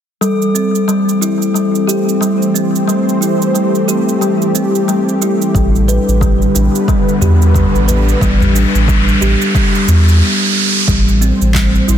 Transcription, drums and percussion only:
0.22 cabasa
0.42 cabasa
0.56 cabasa
0.75 cabasa
0.89 cabasa
1.09 cabasa
1.22 cabasa
1.42 cabasa
1.56 cabasa
1.75 cabasa
1.89 cabasa
2.09 cabasa
2.22 cabasa
2.42 cabasa
2.56 cabasa
2.76 cabasa
2.89 cabasa
3.09 cabasa
3.22 cabasa
3.42 cabasa
3.55 cabasa
3.75 cabasa
3.89 cabasa
4.09 cabasa
4.22 cabasa
4.42 cabasa
4.55 cabasa
4.75 cabasa
4.89 cabasa
5.09 cabasa
5.22 cabasa
5.42 cabasa
5.55 kick, cabasa
5.75 cabasa
5.89 cabasa
6.09 cabasa
6.21 kick, cabasa
6.42 cabasa
6.56 cabasa
6.75 cabasa
6.88 kick, cabasa
7.09 cabasa
7.21 udu, cabasa
7.42 cabasa
7.55 kick, cabasa
7.75 cabasa
7.88 udu, cabasa
8.09 cabasa
8.21 kick, cabasa
8.41 udu, cabasa
8.56 cabasa
8.75 cabasa
8.88 kick, cabasa
9.09 cabasa
9.22 cabasa
9.42 cabasa
9.55 kick, cabasa
9.75 cabasa
9.87 udu, cabasa
10.09 cabasa
10.88 kick, cabasa
11.08 cabasa
11.22 cabasa
11.42 cabasa
11.54 kick, clap, cabasa
11.75 cabasa
11.89 cabasa

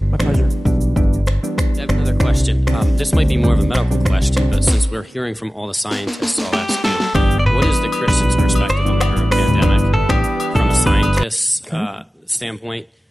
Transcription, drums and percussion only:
0.20 finger snap, cross-stick, shaker
0.34 kick, shaker
0.50 shaker
0.65 kick, shaker
0.81 shaker
0.96 kick, shaker
1.13 shaker
1.26 finger snap, cross-stick, shaker
1.44 shaker
1.58 finger snap, kick, cross-stick, shaker
1.74 shaker
1.89 finger snap, cross-stick, shaker
2.06 shaker
2.20 finger snap, kick, cross-stick, shaker
2.36 shaker
2.67 finger snap, cross-stick, shaker
2.82 kick, shaker
2.98 shaker
3.13 kick, shaker
3.28 shaker
3.44 kick, shaker
3.61 shaker
3.74 finger snap, cross-stick, shaker
3.92 shaker
4.05 finger snap, kick, cross-stick, shaker
4.22 shaker
4.37 finger snap, cross-stick, shaker
4.53 shaker
4.67 kick, snare
5.91 snare
6.07 snare
6.22 snare
6.38 snare
6.53 snare
6.69 snare
6.84 snare
7.00 snare
7.15 finger snap, kick, cross-stick, high agogo, shaker
7.31 shaker
7.46 mid tom
7.62 finger snap, kick, cross-stick, high agogo, shaker
7.77 shaker
7.92 high agogo, shaker
8.08 kick, shaker
8.23 shaker
8.38 kick, shaker
8.55 high agogo, shaker
8.69 finger snap, cross-stick, shaker
8.86 shaker
9.00 finger snap, cross-stick, high agogo, low woodblock, shaker
9.17 shaker
9.31 finger snap, cross-stick, open hi-hat
9.47 mid tom, shaker
9.62 finger snap, kick, cross-stick, high agogo, shaker
9.78 shaker
9.93 mid tom
10.09 finger snap, kick, cross-stick, high agogo, shaker
10.24 shaker
10.40 high agogo, shaker
10.55 kick, shaker
10.71 shaker
10.86 kick, shaker
11.03 high agogo, shaker
11.16 finger snap, cross-stick, shaker

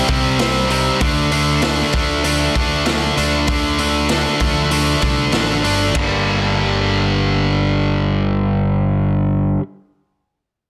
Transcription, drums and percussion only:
0.08 kick, open hi-hat
0.39 snare, open hi-hat
0.70 open hi-hat
1.01 kick, open hi-hat
1.32 open hi-hat
1.62 snare, open hi-hat
1.93 kick, open hi-hat
2.24 open hi-hat
2.55 kick, open hi-hat
2.86 snare, open hi-hat
3.18 open hi-hat
3.48 kick, open hi-hat
3.79 open hi-hat
4.09 snare, open hi-hat
4.40 kick, open hi-hat
4.71 open hi-hat
5.02 kick, open hi-hat
5.32 snare, open hi-hat
5.65 open hi-hat
5.95 kick, crash

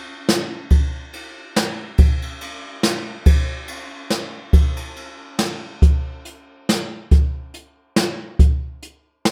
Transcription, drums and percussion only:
0.29 snare, ride
0.70 kick, ride
1.13 ride
1.56 snare, ride
1.98 kick, ride
2.22 ride
2.41 ride
2.83 snare, ride
3.26 kick, ride
3.68 ride
4.10 snare, ride
4.53 kick, ride
4.77 ride
4.96 ride
5.39 snare, ride
5.82 kick, closed hi-hat
6.25 closed hi-hat
6.69 snare, closed hi-hat
7.11 kick, closed hi-hat
7.54 closed hi-hat
7.96 snare, closed hi-hat
8.39 kick, closed hi-hat
8.82 closed hi-hat
9.25 snare, closed hi-hat

